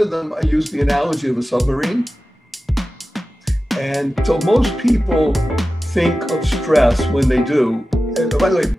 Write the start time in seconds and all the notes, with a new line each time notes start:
0.43 kick
0.66 open hi-hat
0.81 kick
0.90 snare
1.13 open hi-hat
1.60 kick, open hi-hat
1.83 snare
2.07 open hi-hat
2.54 open hi-hat
2.69 kick
2.77 snare
3.00 open hi-hat
3.15 snare
3.47 kick, open hi-hat
3.71 snare
3.94 open hi-hat
4.18 C4 E4 G4, kick
4.41 C4 E4 G4, open hi-hat
4.56 kick
4.64 C4 E4 G4, snare
4.88 A1, open hi-hat
5.11 C4 E4 G4
5.26 A1
5.35 A2 C4 E4 G4, kick, open hi-hat
5.50 E2 C4 E4 A4
5.58 snare
5.82 open hi-hat
6.05 C4 E4 G4
6.28 C4 E4 G4, open hi-hat
6.44 kick
6.52 C4 E4 G4, snare
6.76 A1, open hi-hat
6.91 kick, snare
6.99 E2 C4 E4 G4
7.22 kick, open hi-hat
7.37 C4 E4 G4
7.93 A#3 F4 A4, kick
8.16 A#3 F4 A4, open hi-hat, high bongo
8.31 finger snap, kick, closed hi-hat
8.39 A#3 F4 A4, snare
8.63 G1, open hi-hat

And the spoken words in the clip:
of them, I used the analogy of a submarine, and so most people think of stress when they do by the way,